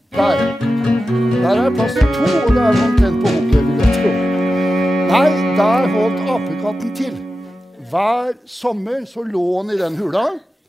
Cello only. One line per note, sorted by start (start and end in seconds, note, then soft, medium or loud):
0.14 0.58 C#4 medium
0.61 0.99 A#3 medium
0.98 1.10 G#3 medium
1.08 1.35 A#3 medium
1.34 1.80 B3 medium
1.96 2.04 D#4 medium
2.02 2.47 C#4 medium
2.48 3.00 B3 loud
2.98 3.81 A#3 medium
3.82 7.49 F#3 medium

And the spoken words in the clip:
der. Der er plass til to, og det er vel omtrent på hodet, vil jeg tro. Nei, der holdt apekatten til. Hver sommer så lå han i den hula.